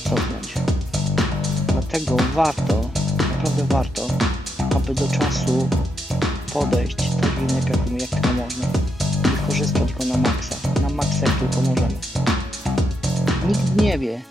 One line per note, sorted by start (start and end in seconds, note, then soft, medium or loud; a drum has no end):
0.05 0.13 G1 loud
0.05 closed hi-hat soft
0.05 shaker soft
0.17 kick loud
0.17 snare loud
0.17 closed hi-hat loud
0.17 shaker soft
0.30 closed hi-hat soft
0.43 open hi-hat medium
0.43 shaker medium
0.55 0.64 F1 loud
0.55 closed hi-hat soft
0.55 shaker soft
0.68 kick loud
0.68 closed hi-hat loud
0.68 shaker soft
0.81 closed hi-hat soft
0.93 1.24 G1 medium
0.93 open hi-hat loud
0.93 shaker medium
1.06 closed hi-hat soft
1.06 shaker soft
1.18 kick loud
1.18 snare loud
1.18 closed hi-hat medium
1.18 shaker soft
1.31 1.62 G1 loud
1.31 closed hi-hat soft
1.44 open hi-hat medium
1.44 shaker medium
1.57 closed hi-hat soft
1.57 shaker soft
1.69 1.77 G1 loud
1.69 kick loud
1.69 closed hi-hat medium
1.69 shaker soft
1.82 closed hi-hat soft
1.94 open hi-hat loud
1.94 shaker medium
2.07 2.15 G1 medium
2.07 closed hi-hat soft
2.07 shaker soft
2.19 kick loud
2.19 snare loud
2.19 closed hi-hat loud
2.19 shaker soft
2.32 closed hi-hat soft
2.45 muted slap bass stroke soft
2.45 open hi-hat loud
2.45 shaker medium
2.57 2.65 F1 loud
2.57 closed hi-hat soft
2.57 shaker soft
2.70 kick loud
2.70 closed hi-hat loud
2.70 shaker soft
2.83 closed hi-hat soft
2.95 3.26 G1 medium
2.95 open hi-hat loud
2.95 shaker medium
3.08 closed hi-hat soft
3.08 shaker soft
3.20 kick loud
3.20 snare loud
3.20 closed hi-hat loud
3.20 shaker soft
3.33 3.64 F1 loud
3.33 closed hi-hat soft
3.45 open hi-hat loud
3.45 shaker medium
3.58 closed hi-hat soft
3.58 shaker soft
3.70 3.79 F1 loud
3.70 kick loud
3.70 closed hi-hat medium
3.70 shaker soft
3.83 closed hi-hat soft
3.96 open hi-hat loud
3.96 shaker medium
4.09 4.17 F1 loud
4.09 closed hi-hat soft
4.09 shaker soft
4.21 kick loud
4.21 snare loud
4.21 closed hi-hat medium
4.21 shaker soft
4.34 closed hi-hat soft
4.46 open hi-hat loud
4.46 shaker medium
4.59 4.67 C2 loud
4.59 closed hi-hat soft
4.59 shaker soft
4.71 kick loud
4.71 closed hi-hat loud
4.71 shaker soft
4.84 closed hi-hat soft
4.97 5.27 F1 medium
4.97 open hi-hat loud
4.97 shaker medium
5.09 closed hi-hat soft
5.09 shaker soft
5.22 kick loud
5.22 snare loud
5.22 closed hi-hat medium
5.22 shaker soft
5.34 5.65 F1 loud
5.34 closed hi-hat soft
5.47 open hi-hat loud
5.47 shaker medium
5.60 closed hi-hat soft
5.60 shaker soft
5.72 5.80 F1 loud
5.72 kick loud
5.72 closed hi-hat medium
5.72 shaker soft
5.85 closed hi-hat soft
5.98 open hi-hat loud
5.98 shaker medium
6.10 6.18 F1 medium
6.10 closed hi-hat soft
6.10 shaker soft
6.22 kick loud
6.22 snare loud
6.22 closed hi-hat medium
6.22 shaker soft
6.36 closed hi-hat soft
6.48 muted slap bass stroke soft
6.48 open hi-hat loud
6.48 shaker medium
6.60 6.69 C2 loud
6.60 closed hi-hat soft
6.60 shaker soft
6.73 kick loud
6.73 closed hi-hat medium
6.73 shaker soft
6.86 closed hi-hat soft
6.98 7.29 F1 medium
6.98 open hi-hat loud
6.98 shaker medium
7.11 closed hi-hat soft
7.11 shaker soft
7.23 kick loud
7.23 snare loud
7.23 closed hi-hat medium
7.23 shaker soft
7.36 7.67 F1 loud
7.36 closed hi-hat soft
7.49 open hi-hat loud
7.49 shaker medium
7.61 closed hi-hat soft
7.61 shaker soft
7.74 7.82 G1 loud
7.74 kick loud
7.74 closed hi-hat medium
7.74 shaker soft
7.87 closed hi-hat soft
7.99 open hi-hat loud
7.99 shaker medium
8.12 8.20 G1 medium
8.12 closed hi-hat soft
8.12 shaker soft
8.24 kick loud
8.24 snare loud
8.24 closed hi-hat medium
8.24 shaker soft
8.37 closed hi-hat soft
8.50 open hi-hat loud
8.50 shaker medium
8.62 8.70 F1 loud
8.62 closed hi-hat soft
8.62 shaker soft
8.74 kick loud
8.74 closed hi-hat medium
8.74 shaker soft
8.87 closed hi-hat soft
9.00 9.31 G1 medium
9.00 open hi-hat loud
9.00 shaker medium
9.13 closed hi-hat soft
9.13 shaker soft
9.25 kick loud
9.25 snare loud
9.25 closed hi-hat medium
9.25 shaker soft
9.38 9.68 G1 loud
9.38 closed hi-hat soft
9.50 open hi-hat loud
9.50 shaker medium
9.63 closed hi-hat soft
9.63 shaker soft
9.75 9.84 G1 loud
9.75 kick loud
9.75 closed hi-hat medium
9.75 shaker soft
9.88 closed hi-hat soft
10.01 open hi-hat loud
10.01 shaker medium
10.13 10.22 G1 medium
10.13 closed hi-hat soft
10.13 shaker medium
10.25 kick loud
10.25 snare loud
10.25 closed hi-hat medium
10.25 shaker soft
10.38 closed hi-hat soft
10.51 muted slap bass stroke soft
10.51 open hi-hat loud
10.51 shaker medium
10.64 10.72 F1 loud
10.64 closed hi-hat soft
10.64 shaker soft
10.76 kick loud
10.76 closed hi-hat medium
10.76 shaker soft
10.89 closed hi-hat soft
11.01 11.32 G1 medium
11.01 open hi-hat loud
11.01 shaker medium
11.14 closed hi-hat soft
11.14 shaker soft
11.26 kick loud
11.26 snare loud
11.26 closed hi-hat medium
11.26 shaker soft
11.39 11.70 F1 loud
11.39 closed hi-hat soft
11.52 open hi-hat medium
11.52 shaker medium
11.65 closed hi-hat soft
11.65 shaker soft
11.77 11.85 F1 loud
11.77 kick loud
11.77 closed hi-hat loud
11.77 shaker soft
11.90 closed hi-hat soft
12.02 open hi-hat loud
12.02 shaker medium
12.15 12.23 F1 loud
12.15 closed hi-hat soft
12.15 shaker soft
12.27 kick loud
12.27 snare loud
12.27 closed hi-hat medium
12.27 shaker soft
12.40 closed hi-hat soft
12.53 open hi-hat medium
12.53 shaker medium
12.65 12.74 C2 loud
12.65 closed hi-hat soft
12.65 shaker medium
12.78 kick loud
12.78 closed hi-hat loud
12.78 shaker soft
12.91 closed hi-hat soft
13.03 13.34 F1 medium
13.03 open hi-hat loud
13.03 shaker medium
13.16 closed hi-hat soft
13.16 shaker soft
13.28 kick loud
13.28 snare loud
13.28 closed hi-hat loud
13.28 shaker soft
13.41 13.72 F1 loud
13.41 closed hi-hat soft
13.54 open hi-hat medium
13.54 shaker medium
13.66 closed hi-hat soft
13.66 shaker soft
13.79 13.87 F1 loud
13.79 kick loud
13.79 closed hi-hat loud
13.79 shaker soft
13.92 closed hi-hat soft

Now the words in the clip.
cofnąć. Dlatego warto, naprawdę warto, aby do czasu podejść tak jak najlepiej, jak, jak tylko można. Wykorzystać go na maksa, na maksa jak tylko możemy. Nikt nie wie